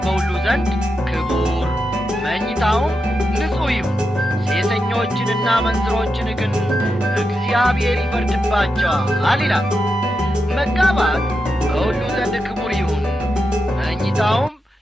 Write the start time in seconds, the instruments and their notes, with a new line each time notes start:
0.02 fm bass D2, grand piano G3 G4 G5, flute G5, low agogo, maracas
0.18 high conga, maracas
0.34 grand piano B3 B4 D5, high conga, low agogo, maracas
0.50 fm bass C2, high conga, low timbale, low agogo, claves, maracas
0.65 grand piano G3 G4 G5, high conga, maracas
0.81 high conga, low agogo, claves, maracas
0.98 grand piano B2 B4 C5, high conga, maracas
1.14 flute C6, high conga, low timbale, low agogo, maracas
1.29 fm bass C2, grand piano B2 G4 C5, high timbale, maracas
1.45 high conga, low conga, high timbale, low agogo, claves, maracas
1.61 grand piano B2 B4 C5, flute B5, high conga, low conga, maracas
1.77 fm bass G1, high conga, low agogo, maracas
1.92 grand piano B3 B4 D5, high conga, low timbale, low agogo, claves, maracas
2.09 grand piano G3 G4 G5, flute A5, cowbell, high conga, maracas
2.24 high conga, low agogo, maracas
2.40 grand piano B3 B4 D5, flute G5, cowbell, high conga, low timbale, low agogo, claves, maracas
2.56 fm bass D2, grand piano G3 G4 G5, flute G5, low agogo, maracas
2.72 cowbell, high conga, maracas
2.88 grand piano B3 B4 D5, high conga, low agogo, maracas
3.04 fm bass C2, cowbell, high conga, low timbale, low agogo, claves, maracas
3.20 grand piano G3 G4 G5, cowbell, high conga, maracas
3.35 cowbell, high conga, low agogo, claves, maracas
3.52 grand piano B2 B4 C5, high conga, maracas
3.67 cowbell, high conga, low timbale, low agogo, maracas
3.83 fm bass G2, grand piano B2 B4 C5, cowbell, high conga, maracas
3.99 cowbell, high conga, low conga, low agogo, claves, maracas
4.15 grand piano B2 B4 C5, flute G6, high conga, maracas
4.31 fm bass G2, cowbell, high conga, low timbale, low agogo, maracas
4.47 grand piano B3 B4 D5, flute G6, cowbell, low agogo, claves, maracas
4.63 grand piano G3 G4 G5, flute D6, cowbell, high conga, maracas
4.79 flute B5, high conga, low agogo, maracas
4.94 grand piano B3 B4 D5, flute D6, cowbell, high conga, low timbale, low agogo, claves, maracas
5.10 fm bass B2, grand piano G3 G4 G5, flute B5, low agogo, maracas
5.26 cowbell, maracas
5.42 grand piano B3 B4 D5, high conga, low agogo, maracas
5.58 fm bass C2, cowbell, high conga, low timbale, low agogo, claves, maracas
5.74 grand piano G3 G4 G5, cowbell, high conga, maracas
5.89 cowbell, high conga, low agogo, claves, maracas
6.06 grand piano B2 B4 C5, high conga, maracas
6.21 cowbell, high conga, low timbale, low agogo, maracas
6.37 fm bass G2, grand piano B2 B4 C5, cowbell, high conga, maracas
6.53 cowbell, high conga, low conga, low agogo, claves, maracas
6.69 grand piano B2 B4 C5, flute G6, high conga, low conga, high timbale, maracas
6.80 low timbale
6.85 fm bass G2, cowbell, high conga, low agogo, maracas
6.90 low timbale
7.01 grand piano B3 B4 D5, flute G6, cowbell, low timbale, low agogo, claves, maracas
7.17 grand piano G3 G4 G5, flute D6, cowbell, maracas
7.33 flute B5, high conga, low agogo, maracas
7.48 grand piano B3 B4 D5, flute D6, cowbell, high conga, low timbale, low agogo, claves, maracas
7.64 fm bass D2, grand piano G3 G4 G5, flute G5, low agogo, maracas
7.80 cowbell, maracas
7.96 grand piano B3 B4 D5, high conga, low agogo, maracas
8.12 fm bass C2, cowbell, high conga, low timbale, low agogo, claves, maracas
8.28 grand piano G3 G4 G5, cowbell, high conga, maracas
8.44 cowbell, high conga, low agogo, claves, maracas
8.60 grand piano B2 B4 C5, high conga, maracas
8.75 flute G6, cowbell, high conga, low timbale, low agogo, maracas
8.87 flute E6
8.91 fm bass G2, grand piano B2 B4 C5, cowbell, high conga, maracas
8.98 flute D6
9.07 flute G6, cowbell, high conga, low conga, low agogo, claves, maracas
9.20 grand piano B2 B4, flute E6, high conga, low conga, maracas
9.24 grand piano C5
9.30 flute D6
9.39 fm bass G2, flute G6, cowbell, high conga, low timbale, low agogo, maracas
9.51 grand piano B3, flute E6, high conga, maracas
9.55 grand piano B4 D5, cowbell, low agogo, claves
9.62 flute D6
9.71 grand piano G3 G4 G5, flute B5, cowbell, high conga, maracas
9.87 high conga, low agogo, maracas
10.02 grand piano B3 B4 D5, cowbell, high conga, low timbale, low agogo, claves, maracas
10.18 fm bass D2, grand piano G3 G4 G5, low agogo, maracas
10.34 cowbell, high conga, maracas
10.50 grand piano B3 B4 D5, high conga, low agogo, maracas
10.66 fm bass C2, cowbell, high conga, low timbale, low agogo, claves, maracas
10.82 grand piano G3 G4 G5, cowbell, high conga, maracas
10.98 flute G6, cowbell, high bongo, high conga, low agogo, claves, maracas
11.14 grand piano B2 B4 C5, flute D6, high bongo, high conga, maracas
11.30 flute C6, cowbell, high conga, low timbale, low agogo, maracas
11.45 fm bass C2, grand piano B2 B4 C5, flute A#5, cowbell, low bongo, high conga, maracas
11.61 flute G5, cowbell, low bongo, high conga, low conga, high timbale, low agogo, claves, maracas
11.71 high timbale
11.77 grand piano B2 B4 C5, flute D5, low bongo, high conga, maracas
11.82 low timbale
11.93 fm bass G1, flute C#5, cowbell, high conga, low agogo, maracas
12.04 low timbale
12.09 grand piano B3 B4 D5, flute G4, cowbell, low bongo, low agogo, claves, maracas
12.14 low timbale
12.24 grand piano G3 G4 G5, cowbell, high conga, maracas
12.41 high conga, low agogo, maracas
12.56 grand piano B3 B4 D5, cowbell, high conga, low timbale, low agogo, claves, maracas
12.72 fm bass D2, grand piano G3 G4 G5, low agogo, maracas
12.88 cowbell, high conga, maracas
13.04 grand piano B3 B4 D5, high conga, low agogo, maracas
13.20 fm bass C2, cowbell, high conga, low timbale, low agogo, claves, maracas
13.36 grand piano G3 G4 G5, cowbell, high conga, maracas
13.52 cowbell, high conga, low agogo, claves, maracas
13.68 grand piano B2 B4 C5, high conga, maracas
13.84 cowbell, high conga, low timbale, low agogo, maracas
13.99 fm bass G2, grand piano B2 B4 C5, cowbell, high conga, maracas
14.15 cowbell, high conga, low conga, low agogo, claves, maracas
14.31 grand piano B2 B4 C5, high conga, low conga, maracas